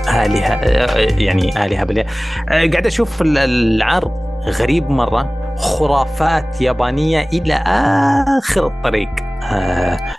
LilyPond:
<<
  \new Staff \with { instrumentName = "Flute section" } { \time 4/4 \key a \minor \tempo 4 = 142 <f' a' c'' g''>1 | <d' b' c'' g''>1~ | <d' b' c'' g''>1~ | <d' b' c'' g''>1~ |
<d' b' c'' g''>1 | <f' a' e'' g''>1 | }
  \new Staff \with { instrumentName = "808-style bass" } { \clef bass \time 4/4 \key a \minor g,,4. g,,4 g,8. f,,16 r8 | a,,4. a,,2~ a,,8~ | a,,4. a,,4 a,,4. | a,,4. a,,2~ a,,8~ |
a,,4. a,,4 a,8. g,,16 r8 | f,,4. f,,2~ f,,8 | }
  \new DrumStaff \with { instrumentName = "Drums" } \drummode { \time 4/4 hh8 hh8 hh8 <hh bd>8 <hc hh>8 <hh bd>8 hh16 <hh ss>16 hh8 | r4 r4 r4 r4 | r4 r4 r4 r4 | r4 r4 r4 r4 |
r4 r4 r4 r4 | r4 r4 r4 r4 | }
>>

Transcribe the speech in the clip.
آلهة آه، يعني آلهة بالله قاعد أشوف ال- العرض غريب مرة. خرافات يابانية إلى آخر الطريق. آه،